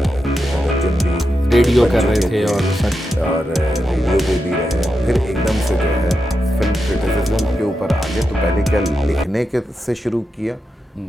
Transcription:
Already playing: C#2 C#4 G#4 B4 E5
0.05 kick
0.24 C#2 C#4 E4 G#4 B4
0.37 snare, closed hi-hat
0.68 C#4 E4 G#4 B4
1.00 C#4 E4 G#4 B4, kick, closed hi-hat
1.20 C#2, closed hi-hat
1.51 C#4 E4 G#4 B4, snare
1.64 snare, closed hi-hat
1.84 B1
1.95 C#4 E4 G#4 B4
2.15 closed hi-hat
2.22 closed hi-hat
2.48 closed hi-hat
2.49 closed hi-hat
2.53 closed hi-hat
2.55 closed hi-hat
2.58 F#2 C#4 E4 G#4 B4, snare, closed hi-hat
2.70 snare
2.80 C#2, kick, snare
2.92 snare, closed hi-hat
3.11 kick, closed hi-hat
3.24 C#4 E4 G#4 B4
3.56 B1 B3 D4 E4 A4 C#5 D5 E5, kick, closed hi-hat
3.76 closed hi-hat
4.07 D4 E4 A4 C#5
4.19 B1, snare, closed hi-hat
4.52 D4 E4 A4 C#5
4.71 B1, closed hi-hat
4.83 closed hi-hat
5.16 kick
5.35 B1 D4 E4 A4 C#5
5.47 snare, closed hi-hat
5.67 closed hi-hat
5.79 D4 E4 A4 C#5
6.11 D4 E4 A4 C#5, kick, closed hi-hat
6.30 B1, closed hi-hat
6.62 D4 E4 A4 C#5, snare
6.75 snare, closed hi-hat
6.94 A1
7.07 D4 E4 A4 C#5
7.26 closed hi-hat
7.38 B1, closed hi-hat
7.90 B1 D4 E4 A4 C#5, kick
8.03 snare, closed hi-hat
8.22 kick, closed hi-hat
8.34 B1 D4 E4 A4 C#5
8.66 C#2 C#4 E4 G#4 B4, kick, closed hi-hat
8.86 closed hi-hat
9.18 C#4 E4 G#4 B4

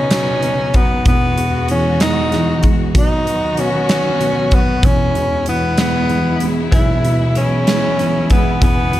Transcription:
Already playing: B1 B2 C#3 F#3 B3 C#4 D#4
0.11 F#3, snare, closed hi-hat
0.43 B2, closed hi-hat
0.74 F#3 B3, kick, closed hi-hat
1.05 E1 E2 E3 G#3 B3 F#4, kick, closed hi-hat
1.38 B2, closed hi-hat
1.68 E3 C#4, closed hi-hat
2.00 G#3 D#4, snare, closed hi-hat
2.32 E3, snare, closed hi-hat
2.63 G#3, kick, closed hi-hat
2.95 B1 B2 D#3 B3 D#4 F#4, kick, closed hi-hat
3.26 F#3, closed hi-hat
3.57 B2 C#4, closed hi-hat
3.89 F#3, snare, closed hi-hat
4.20 B2, closed hi-hat
4.51 F#3 B3, kick, closed hi-hat
4.83 E1 E2 B2 G#3 C#4 E4, kick, closed hi-hat
5.15 B2, closed hi-hat
5.46 E3 B3, closed hi-hat
5.78 G#3 B3, snare, closed hi-hat
6.09 E3, closed hi-hat
6.40 G#3, closed hi-hat
6.72 B1 E3 B3 E4 G#4, kick, closed hi-hat
7.04 B2, closed hi-hat
7.35 E3 B3 C#4 E4 G#4, closed hi-hat
7.67 E3 G#3 B3 E4 G#4, snare, closed hi-hat
7.99 E3, closed hi-hat
8.30 G#3 B3 E4 G#4, kick, closed hi-hat
8.61 E1 E2 C#3 E3 B3 C#4 G#4, kick, closed hi-hat
8.93 B2, closed hi-hat

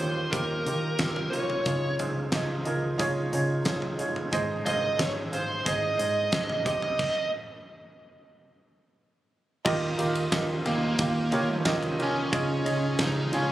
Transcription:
Already playing: D#3 A#3 F4 G4 A#4 C5
0.00 D#2 D#4 F4 G4 C#5
0.31 D#2 D#4 F4 G4 A#4, kick, closed hi-hat
0.66 D#3 D#4 F4 G4 A#4, closed hi-hat
0.99 D#2 D#4 F4 G4 A#4, kick, snare, closed hi-hat
1.16 floor tom
1.30 C2 D#4 F4 G4 A#4 C#5, closed hi-hat
1.50 floor tom
1.66 C#2 C#3 G#3 D#4 F4 G#4 C#5, kick, closed hi-hat
1.99 C#2 D#4 F4 G#4 C5, closed hi-hat, floor tom
2.32 C#2 D#4 F4 G#4 D#5, kick, snare, closed hi-hat
2.64 C#2 D#4 F4 G#4 A#4, closed hi-hat
2.98 C#2 D#4 F4 G#4 C#5, kick, closed hi-hat
3.32 C#3 D#4 F4 G#4 C#5, closed hi-hat
3.65 C#2 D#4 F4 G#4 C#5, kick, snare, closed hi-hat
3.82 floor tom
3.99 G1 D#4 F4 G#4 C#5, closed hi-hat
4.16 floor tom
4.31 G#1 G#2 D#4 G#4 C5 D#5, kick, closed hi-hat
4.64 G#1 D#4 G#4 C5 D#5 F5, closed hi-hat, floor tom
4.98 G#1 D#4 G#4 C5 C#5 D#5, kick, snare, closed hi-hat
5.31 G#1 D#4 G#4 C5 F5, closed hi-hat
5.65 G#1 D#4 G#4 C5 D#5, kick, closed hi-hat
5.69 D#5
5.98 G#2 D#4 G#4 C5 D#5, closed hi-hat
6.32 G#1 D#4 G#4 C5 D#5, kick, snare, closed hi-hat
6.50 floor tom
6.65 C2 C3 D#4 G4 C5 D#5, kick, closed hi-hat
6.82 floor tom
6.99 kick, crash
9.65 D#2 D#3 A#3 D#4 F4 G4 A#4 D#5, kick, crash
9.97 D#2 D#4 F4 G4 A#4 F5, ride
10.15 ride
10.32 D#2 D#4 F4 G4 A#4 D#5, kick, snare, ride
10.64 D#2 A#3 D#4 F4 G4 A#4 F5, floor tom, ride
10.99 D#2 D#4 F4 G4 A#4 F5, kick, ride
11.31 D#3 D#4 F4 G4 A#4 C#5, ride
11.65 D#2 D#4 F4 G4 A#4 D#5, kick, snare, ride
11.83 floor tom, ride
11.98 C2 D#4 F4 G4 A#4 C#5, ride
12.03 C#4
12.31 C#2 C#3 G#3 D#4 F4 G#4 C#5 D#5, kick, ride
12.64 C#2 D#4 F4 G#4 C#5 D#5, ride
12.98 C#2 D#4 F4 G#4 C#5 D#5, kick, snare, ride
13.32 C#2 C#4 D#4 F4 G#4 C#5 F5, ride

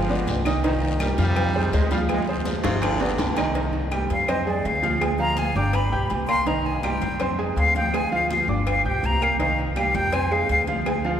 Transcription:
Already playing: G1 B2 D3 F3
0.09 B3 B4 D5, high conga
0.27 C2, cowbell, high conga, low agogo, short guiro
0.45 D#3 D#4 D#5, cowbell, low agogo, short guiro, claves
0.63 G2 A#2 D#3 D#4 D#5, cowbell, high conga, low agogo, long guiro
0.82 G2 A#2 D#3, high conga, low agogo
1.00 G3 G4 A#4, cowbell, high conga, low agogo, short guiro, claves
1.18 F2 C3 F3 G3 F4 F5, cowbell, short guiro
1.36 cowbell, high conga, low conga, low agogo, long guiro, claves
1.54 G#3 G#4 C5, high conga, low conga, low agogo
1.73 D2 G#3 G#4 C5, cowbell, high conga, low timbale, short guiro
1.91 F3 G3 F4 F5, cowbell, high conga, short guiro
2.09 C3 F3 G#3, cowbell, high conga, low agogo, long guiro, claves
2.27 G#2 C3 F3 G#3 G#4 C5, high conga, low agogo
2.45 cowbell, high conga, low agogo, short guiro
2.63 G1 C3 F3 F4 F5, high bongo, high timbale, short guiro
2.82 D3, cowbell, high bongo, high conga, high timbale, low agogo, long guiro, claves
3.00 C3 B3 B4 D5, low bongo, low timbale
3.18 C2 D3, cowbell, low bongo, high conga, low timbale, low agogo, short guiro
3.37 D#3 D#4 D#5, cowbell, low bongo, high conga, low timbale, low agogo, short guiro, claves
3.55 D#3 D#4 D#5, cowbell, high conga, low agogo
3.73 high conga, low agogo
3.91 G3 G4 G5, cowbell, high conga, low agogo, claves
4.10 F2 F5, cowbell, high conga
4.28 C4 C5 D#5 C6, cowbell, high conga, low conga, low agogo, claves
4.46 G#3 G#4 D5 G#5, high conga, low conga, low agogo
4.65 D2 F5, cowbell, high conga
4.83 F3 F4 F5, cowbell, high conga
5.01 G#3 G#4 G#5, cowbell, high conga, low agogo, claves
5.19 F3 F4 F5 A#5, high conga, low agogo
5.37 G#5, cowbell, high conga, low agogo
5.56 G1 D4 D5 G5 D6
5.73 B5, cowbell, high conga, low agogo, claves
5.91 B1 G4 G5 G6, high conga
6.10 C2, cowbell, high conga, low agogo
6.28 A#3 A#4 A#5 C6, cowbell, low agogo, claves
6.46 D#3 D#4 D#5 A#5, cowbell, high conga, low agogo
6.65 G#5, high conga, low agogo
6.83 G3 G4 G5, cowbell, high conga, low agogo, claves
7.02 F2, cowbell, high conga
7.20 C4 C5 C6, cowbell, high conga, low conga, low agogo, claves
7.38 G#3 G#4 G#5, high conga, low agogo
7.56 D2 F5, cowbell, high conga, low timbale
7.75 F3 F4 F5 G5, cowbell, high conga
7.93 G#3 G#4 G#5, cowbell, high conga, low agogo, claves
8.12 F3 F4 F5, high conga, low agogo
8.30 F5, cowbell, high conga, low agogo
8.48 G1 D4 D5 D6
8.66 F5, cowbell, high conga, low agogo, claves
8.85 B1 G4 G5 G6, high conga
9.03 C2 A#5, cowbell, high conga, low agogo
9.21 A#3 A#4 F5 A#5, cowbell, high conga, low agogo, claves
9.39 D#3 D#4 D#5 F5, cowbell, high conga, low agogo
9.58 high conga, low agogo
9.76 G3 G4 F5 G5, cowbell, high conga, low agogo, claves
9.95 F2 G5, cowbell, high conga
10.12 C4 C5 G#5 C6, cowbell, high conga, low conga, low agogo, claves
10.31 G#3 G#4 F5 G#5, high conga, low agogo
10.49 D2 F5, cowbell, high conga
10.67 F3 F4 F5, cowbell, high conga
10.86 G#3 G#4 G#5, cowbell, high conga, low agogo, claves
11.04 F3 F4 F5, high conga, low agogo

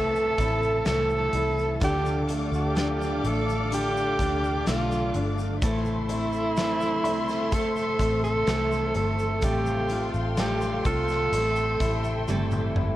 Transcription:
Already playing: C2 A3 C4 E4 A4 E5 A5
0.15 shaker
0.37 A1 A3 C4 E4 A4, kick, closed hi-hat, shaker
0.62 shaker
0.85 C2 A2 E3 A3 C4 E4 A4, snare, closed hi-hat, shaker
1.10 shaker
1.33 C2 E4, closed hi-hat
1.59 shaker
1.80 D2 D3 A3 D4 F4 G4 A4 D5 F5 D6, kick, closed hi-hat, shaker
2.06 shaker
2.28 A3 D4 F4 A4, closed hi-hat, shaker
2.52 D2 G4, shaker
2.75 D3 A3 D4 F4 A4, snare, closed hi-hat, shaker
3.02 shaker
3.22 A1 A3 D4 F4 A4, closed hi-hat
3.27 A4
3.49 shaker
3.71 D3 A3 D4 F4 G4 A4, closed hi-hat, shaker
3.97 shaker
4.18 D2 D4 F4 A4, kick, closed hi-hat, shaker
4.44 shaker
4.66 B1 D3 A3 D4 F4 A4, snare, closed hi-hat, shaker
4.91 shaker
5.14 G1 D4, closed hi-hat
5.38 shaker
5.59 A1 A2 E3 A3 C4 A4 C5 E5 C6, kick, closed hi-hat, shaker
5.64 E4 A4
5.85 shaker
6.09 A3 C4 E4 A4, closed hi-hat, shaker
6.33 shaker
6.57 A2 E3 A3 C4 E4 A4, snare, closed hi-hat, shaker
6.81 shaker
7.04 C2 A3 C4 E4 A4, closed hi-hat
7.29 snare, shaker
7.51 A3 C4 E4 A4, kick, closed hi-hat, shaker
7.76 shaker
7.99 A1 A3 C4 E4 A4, kick, closed hi-hat, shaker
8.24 A4, shaker
8.46 C2 A2 E3 A3 C4 E4 A4, snare, closed hi-hat, shaker
8.72 shaker
8.94 G1 A3 A4, closed hi-hat
9.19 shaker
9.41 A1 A2 F3 G3 A3 C4 F4 G4 A4 F5 G5 C6, kick, closed hi-hat, shaker
9.66 shaker
9.89 G3 C4 F4 A4, closed hi-hat, shaker
10.14 A1, shaker
10.37 A2 F3 G3 A3 C4 F4 G4 A4, snare, closed hi-hat, shaker
10.61 shaker
10.84 C2 G3 C4 F4 A4, kick, closed hi-hat, shaker
11.08 snare, shaker
11.32 A1 G3 A3 C4 E4 A4 E5 G5, closed hi-hat, shaker
11.56 shaker
11.80 A1 G3 C4 E4 A4, kick, closed hi-hat, shaker
12.04 shaker
12.28 G1 A2 E3 G3 A3 C4 E4 A4, high tom, shaker
12.51 mid tom, shaker
12.75 G1 E4, mid tom

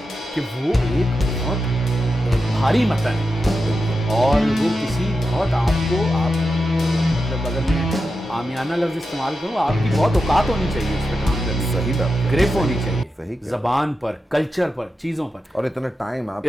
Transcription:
0.10 crash
0.73 B1 B2, kick, crash
1.20 B1 B2, kick, crash
1.87 crash
2.32 A1 A2, kick, crash
2.98 crash
3.44 kick, snare, crash
4.10 crash
4.32 A2 A3, kick
4.56 crash
4.88 B1 B2
5.22 crash
5.44 B1 B2
5.68 E2 E3, kick, crash
6.34 crash
6.79 crash
7.11 B1 B2
7.45 crash
7.68 E2 E3, kick
7.91 snare, crash
8.56 crash
9.03 crash
9.68 A1 A2, high tom
9.93 snare
10.14 C#1 C#2, kick, crash
10.80 crash
11.26 B1 B2, kick, crash
11.93 crash
12.39 kick, snare, crash

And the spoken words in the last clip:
کہ وہ ایک بہت بھاری متن ہے۔ بالکل۔ اور وہ کسی بہت آپ کو آپ مطلب اگر میں آمیانہ لفظ استعمال کروں آپ کی بہت اوقات ہونی چاہیے اس پہ کام کرنے کی۔ صحیح بات گریپ ہونی چاہیے۔ زبان پر کلچر پر چیزوں پر۔ اور اتنا ٹائم آپ